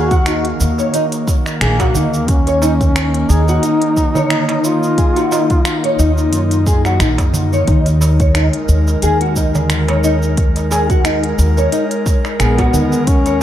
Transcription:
Already playing: D#2 D#3 A#3 F#4 F5
0.11 F#4, kick, closed hi-hat, shaker
0.26 D#4, finger snap, closed hi-hat, shaker
0.45 closed hi-hat
0.60 D#2, darbuka ka, shaker
0.78 C#5, darbuka tek, shaker
0.94 D#4, closed hi-hat, shaker
1.12 closed hi-hat, shaker
1.27 kick, darbuka tek, shaker
1.46 finger snap, darbuka ka, shaker
1.61 A#1 A#3 G#4, finger snap, closed hi-hat, shaker
1.80 F#4, kick, closed hi-hat, darbuka tek, shaker
1.95 D#2 D#4, darbuka dum, shaker
2.14 shaker
2.28 C#4 D#4, kick, closed hi-hat, shaker
2.47 C#5, closed hi-hat, darbuka ka, shaker
2.62 D#4, darbuka ka, darbuka tek, shaker
2.81 kick, closed hi-hat, shaker
2.96 finger snap, closed hi-hat, shaker
3.14 closed hi-hat
3.30 D#2 D#4 G#4, shaker
3.48 F#4, darbuka tek, shaker
3.63 D#4, closed hi-hat, shaker
3.82 closed hi-hat
3.97 kick, darbuka tek, shaker
4.15 C#5, darbuka ka, darbuka dum, shaker
4.30 D#4, finger snap, closed hi-hat, shaker
4.49 closed hi-hat, darbuka tek
4.64 F4, darbuka ka, shaker
4.83 shaker
4.98 G#4, kick, closed hi-hat, shaker
5.16 F#4, closed hi-hat, darbuka ka, shaker
5.31 D#4, darbuka ka, darbuka tek, shaker
5.50 kick, closed hi-hat, shaker
5.65 finger snap, closed hi-hat, shaker
5.84 C#5, closed hi-hat
5.99 D#2 D#4, darbuka ka, shaker
6.18 darbuka tek, shaker
6.33 F#2, closed hi-hat, shaker
6.51 closed hi-hat, shaker
6.66 G#4, kick, darbuka tek, shaker
6.85 F#4, finger snap, darbuka ka, shaker
7.00 A#1 D#4, finger snap, closed hi-hat, shaker
7.18 F#2, kick, closed hi-hat, darbuka tek, shaker
7.34 darbuka dum, shaker
7.53 C#5, shaker
7.68 D#2 G#3 D#4 A#4, kick, closed hi-hat, shaker
7.86 closed hi-hat, darbuka ka, shaker
8.01 darbuka ka, darbuka tek, shaker
8.20 C#5, kick, closed hi-hat, shaker
8.35 D#4, finger snap, closed hi-hat, shaker
8.53 closed hi-hat
8.69 D#2, shaker
8.88 darbuka tek, shaker
9.02 D#2 G#4, closed hi-hat, shaker
9.21 F#4, closed hi-hat
9.36 D#4, kick, darbuka tek, shaker
9.55 darbuka ka, darbuka dum, shaker
9.70 finger snap, closed hi-hat, shaker
9.88 C#5, closed hi-hat, darbuka tek
10.04 D#4, darbuka ka, shaker
10.23 shaker
10.37 kick, closed hi-hat, shaker
10.56 closed hi-hat, darbuka ka, shaker
10.71 G#4, darbuka ka, darbuka tek, shaker
10.90 F#4, kick, closed hi-hat, shaker
11.05 D#4, finger snap, closed hi-hat, shaker
11.24 closed hi-hat
11.39 D#2, darbuka ka, shaker
11.57 C#5, darbuka tek, shaker
11.72 D#4, closed hi-hat, shaker
11.91 closed hi-hat, shaker
12.06 kick, darbuka tek, shaker
12.25 finger snap, darbuka ka, shaker
12.39 A#1 B3 G#4, finger snap, closed hi-hat, shaker
12.58 F#4, kick, closed hi-hat, darbuka tek, shaker
12.73 D#2 D#4, darbuka dum, shaker
12.93 shaker
13.07 C#4 F5, kick, closed hi-hat, shaker
13.26 C#5, closed hi-hat, darbuka ka, shaker

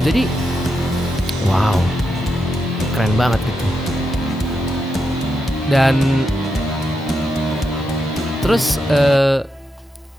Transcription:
Already playing: F3 C4
0.10 F1 F2 C3 F3, kick, open hi-hat
0.37 F1 C3 F3, open hi-hat
0.64 F1, snare, open hi-hat
0.80 snare
0.91 F1 C3 F3, open hi-hat
1.17 F1 F2 C3 F3, kick, crash
1.45 F1, ride
1.71 F1 F2 C3 F3, snare, ride
1.99 A1, kick, ride
2.15 snare
2.25 F1 F2 C3 F3, kick, ride
2.54 ride
2.78 F1 F2 C3 F3, snare, ride
3.05 F1, ride
3.33 F1 F2 C3 F3, kick, ride
3.60 F1, ride
3.86 F1 F2 C3 F3, snare, ride
4.13 D2, kick, ride
4.29 snare
4.39 F1 F2 C3 F3, kick, ride
4.68 ride
4.93 F1 F2 C3 F3, snare, ride
5.09 snare
5.21 D2, ride
5.47 D#2 D#3 A#3 D#4, kick, ride
5.74 D#2, ride
5.99 D#2 D#3 A#3 D#4, snare, ride
6.28 G2, kick, ride
6.43 snare
6.53 D#2 D#3 A#3 D#4, kick, ride
6.82 ride
7.07 D#2 D#3 A#3 D#4, snare, ride
7.35 D#2, ride
7.61 D#2 D#3 A#3 D#4, kick, ride
7.88 D#2, ride
8.14 D#2 D#3 A#3 D#4, snare, ride
8.42 C3, kick, ride
8.68 D#2 D#3 A#3 D#4, kick, ride
8.96 ride

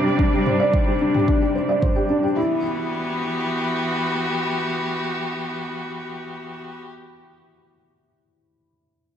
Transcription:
Already playing: C3 G3 D4 G4 C5 D5
0.06 G4
0.19 D4, kick
0.33 G4
0.46 C5, mid tom
0.60 D5
0.73 C5, kick
0.87 G4
1.01 D4
1.14 G4, mid tom
1.28 D4, kick
1.41 G4
1.55 C5
1.69 D5
1.82 C5, kick, mid tom
1.96 G4
2.10 D4
2.23 G4
2.36 E3 E4
2.47 B3
2.54 F#4
2.63 G4

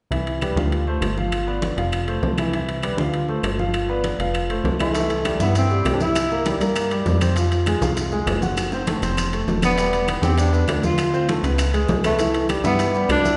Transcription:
0.11 C2 E3 E4 E5, high conga, high timbale
0.27 high conga, high timbale
0.41 G3 G4 B4, high conga, high timbale, low timbale, claves
0.56 D2 F3 F4 F5, high conga
0.72 high conga, high timbale
0.87 A3 A4 C5, high conga
1.01 G1, high conga, high timbale, low timbale, claves
1.17 F3 F4 F5, high conga
1.32 high conga, high timbale, claves
1.47 B3 B4 D5, high conga
1.62 high conga, high timbale, low timbale
1.77 F1 F3 F4 F5, high conga, high timbale
1.92 high conga, high timbale, claves
2.07 A3 A4 C5, high conga, high timbale
2.22 C2, high conga, low timbale
2.38 E3 E4 E5, high conga, high timbale, claves
2.53 E3 E4 E5, high conga, high timbale
2.68 high conga, high timbale
2.83 G3 G4 B4, high conga, high timbale, low timbale, claves
2.97 D2 F3 F4 F5, high conga
3.13 high conga, high timbale
3.28 A3 A4 C5, high conga
3.43 G1, high conga, high timbale, low timbale, claves
3.59 F3 F4 F5, high conga
3.74 high conga, high timbale, claves
3.89 B3 B4 D5, high conga
4.04 high conga, high timbale, low timbale
4.19 F1 F3 F4 F5, high conga, high timbale
4.34 high conga, high timbale, claves
4.50 A3 A4 C5, high conga, high timbale
4.64 C2, high conga, low timbale
4.80 E3 A3 E4 E5, high conga, high timbale, claves
4.95 E3 E4, high bongo, high conga, high timbale, maracas
5.10 high conga, high timbale, maracas
5.25 G3 G4, high bongo, high conga, high timbale, low timbale, claves, maracas
5.40 G2 B3 E4 E5, high bongo, high conga, maracas
5.55 C4, high bongo, high conga, high timbale, maracas
5.70 G3 G4, high bongo, high conga, maracas
5.85 C2, high bongo, low bongo, high conga, high timbale, low timbale, claves, maracas
5.95 D4
6.00 E4 E5, high bongo, high conga, maracas
6.15 high bongo, high conga, high timbale, claves, maracas
6.31 A#3 A#4, high conga, maracas
6.46 G3 G4, high bongo, high conga, high timbale, low timbale, maracas
6.60 G2 A#3 A#4, high bongo, high conga, high timbale, maracas
6.76 high bongo, high conga, high timbale, claves, maracas
6.91 G3 G4, high bongo, high conga, high timbale, maracas
7.06 F2, high bongo, low bongo, high conga, low timbale, maracas
7.21 C4 C5, high bongo, high conga, high timbale, claves, maracas
7.36 F3 F4, high bongo, high conga, high timbale, maracas
7.52 high conga, high timbale, maracas
7.66 G#3 G#4, high bongo, high conga, high timbale, low timbale, claves, maracas
7.81 C2 F4 F5, high bongo, high conga, maracas
7.97 high bongo, high conga, high timbale, maracas
8.12 G#3 G#4, high bongo, high conga, maracas
8.27 F#1, high bongo, low bongo, high conga, high timbale, low timbale, claves, maracas
8.42 F#4 F#5, high bongo, high conga, maracas
8.57 high bongo, high conga, high timbale, claves, maracas
8.72 C4 C5, high bongo, high conga, maracas
8.87 A3 A4, high bongo, high conga, high timbale, low timbale, maracas
9.02 F1 C4 C5, low bongo, high conga, high timbale, maracas
9.17 low bongo, high conga, high timbale, claves, maracas
9.33 A3 A4, high conga, high timbale, maracas
9.47 E1, high conga, low timbale, maracas
9.62 B3 D4 D5, low bongo, high conga, high timbale, claves, maracas
9.78 G3 G4, high bongo, high conga, high timbale, maracas
9.93 high conga, high timbale, maracas
10.08 B3 B4, high bongo, high conga, high timbale, low timbale, claves, maracas
10.22 E2 C4 G4 G5, high bongo, high conga, maracas
10.38 D4, high bongo, high conga, high timbale, maracas
10.53 B3 B4, high bongo, high conga, maracas
10.68 D2, high bongo, low bongo, high conga, high timbale, low timbale, claves, maracas
10.83 F4 F5, high bongo, high conga, maracas
10.98 high bongo, high conga, high timbale, claves, maracas
11.14 C4 C5, high conga, maracas
11.28 A3 A4, high bongo, high conga, high timbale, low timbale, maracas
11.43 C#2 B3 B4, high bongo, high conga, high timbale, maracas
11.58 high bongo, high conga, high timbale, claves, maracas
11.74 G#3 G#4, high bongo, high conga, high timbale, maracas
11.88 C2, high bongo, low bongo, high conga, low timbale, maracas
12.04 A3 B3 B4, high bongo, high conga, high timbale, claves, maracas
12.19 E3 E4, high bongo, high conga, high timbale, maracas
12.34 high conga, high timbale, maracas
12.49 G3 G4, high bongo, high conga, high timbale, low timbale, claves, maracas
12.64 G2 B3 E4 E5, high bongo, high conga, maracas
12.79 high bongo, high conga, high timbale, maracas
12.94 G3 G4, high bongo, high conga, maracas
13.09 C2 D4, high bongo, low bongo, high conga, high timbale, low timbale, claves, maracas
13.25 E4 E5, high bongo, high conga, maracas

